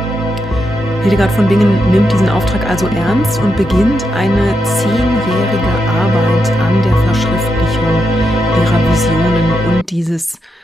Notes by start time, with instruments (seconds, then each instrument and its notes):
Already playing: double bass section A1, cello section A2, viola section C4, glass harmonica C4 E4 B5, violin section B4 E5
0.19 marimba A2
0.51 double bass section A1, cello section A2, marimba A2, glass harmonica C4 E4 B5, viola section C4, violin section B4 E5, taiko
0.84 marimba A2
1.16 marimba A2, taiko
1.48 marimba A2
1.80 marimba A2, taiko
2.11 marimba A2
2.44 marimba A2, taiko
2.75 marimba A2
2.92 taiko high
3.07 marimba A2, taiko high
3.24 taiko low-mid
3.39 marimba A2, taiko mid
3.55 taiko low
3.70 double bass section A1, marimba A2, cello section A2, glass harmonica C4 E4 B5, viola section C4, violin section B4 E5, taiko
4.04 marimba A2
4.35 marimba A2, taiko
4.67 marimba A2
4.98 marimba A2, taiko
5.31 marimba A2
5.63 marimba A2, taiko
5.95 marimba A2
6.28 marimba A2
6.59 marimba A2
6.91 double bass section A1, cello section A2, marimba A2, glass harmonica C4 E4 B5, viola section C4, violin section B4 E5, taiko
7.25 marimba A2
7.56 marimba A2, taiko
7.89 marimba A2
8.21 marimba A2, taiko
8.53 marimba A2
8.86 marimba A2, taiko
9.18 marimba A2
9.50 marimba A2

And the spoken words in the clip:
Hildegard von Bingen nimmt diesen Auftrag also ernst und beginnt eine zehnjährige Arbeit an der Verschriftlichung ihrer Visionen und dieses